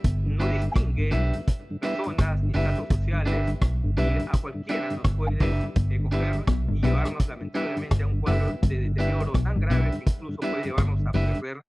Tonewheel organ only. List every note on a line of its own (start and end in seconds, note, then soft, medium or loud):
0.26 0.33 G2 medium
0.26 0.33 D3 medium
0.41 0.51 G3 medium
0.41 0.51 B3 medium
0.41 0.51 E4 medium
0.62 0.69 G2 soft
0.62 0.69 D3 medium
0.98 1.05 G2 medium
0.98 1.05 D3 medium
1.13 1.23 G3 medium
1.13 1.23 B3 medium
1.13 1.23 E4 medium
1.35 1.41 G2 medium
1.35 1.41 D3 medium
1.70 1.77 G2 medium
1.70 1.77 D3 medium
1.85 1.95 G3 medium
1.85 1.95 B3 medium
1.85 1.95 E4 medium
2.06 2.13 G2 medium
2.06 2.13 D3 medium
2.42 2.49 G2 medium
2.42 2.49 D3 medium
2.56 2.66 G3 medium
2.56 2.66 B3 medium
2.56 2.67 E4 medium
2.77 2.84 G2 medium
2.77 2.84 D3 medium
3.12 3.19 G2 medium
3.12 3.19 D3 medium
3.27 3.37 G3 medium
3.27 3.37 B3 medium
3.27 3.38 E4 medium
3.48 3.55 G2 medium
3.48 3.55 D3 medium
3.84 3.91 G2 medium
3.84 3.91 D3 medium
3.98 4.08 G3 medium
3.98 4.08 B3 medium
3.98 4.09 E4 medium
4.19 4.26 G2 medium
4.19 4.27 D3 medium
4.54 4.62 G2 medium
4.54 4.62 D3 medium
4.69 4.80 G3 medium
4.69 4.80 B3 medium
4.69 4.80 E4 medium
4.90 4.98 G2 medium
4.90 4.98 D3 medium
5.27 5.34 G2 medium
5.27 5.34 D3 medium
5.42 5.52 G3 medium
5.42 5.52 B3 medium
5.42 5.52 E4 medium
5.63 5.70 G2 medium
5.63 5.70 D3 medium
5.99 6.06 G2 medium
5.99 6.06 D3 medium
6.14 6.24 G3 medium
6.14 6.24 B3 medium
6.14 6.24 E4 medium
6.34 6.41 G2 medium
6.34 6.41 D3 medium
6.71 6.77 G2 medium
6.71 6.77 D3 medium
6.83 6.94 G3 medium
6.83 6.95 B3 medium
6.83 6.95 E4 medium
7.06 7.13 G2 medium
7.06 7.13 D3 medium
7.41 7.48 G2 medium
7.41 7.48 D3 medium
7.55 7.66 G3 medium
7.55 7.66 B3 medium
7.55 7.66 E4 medium
7.76 7.84 G2 medium
7.76 7.84 D3 medium
8.13 8.20 G2 medium
8.13 8.20 D3 medium
8.26 8.37 G3 medium
8.26 8.38 B3 medium
8.26 8.38 E4 medium
8.49 8.56 G2 medium
8.49 8.56 D3 medium
8.85 8.92 G2 medium
8.85 8.92 D3 medium
8.99 9.10 G3 medium
8.99 9.09 B3 medium
8.99 9.10 E4 medium
9.21 9.28 G2 medium
9.21 9.28 D3 medium
9.57 9.64 G2 medium
9.57 9.64 D3 medium
9.71 9.81 G3 medium
9.71 9.81 B3 medium
9.71 9.82 E4 medium
9.93 9.99 G2 medium
9.93 9.99 D3 medium
10.29 10.35 G2 medium
10.29 10.35 D3 medium
10.43 10.53 G3 medium
10.43 10.53 B3 medium
10.43 10.53 E4 medium
10.64 10.71 G2 medium
10.64 10.71 D3 medium
10.99 11.07 G2 medium
10.99 11.07 D3 medium
11.14 11.25 G3 medium
11.14 11.25 B3 medium
11.14 11.25 E4 medium
11.35 11.42 G2 medium
11.35 11.43 D3 medium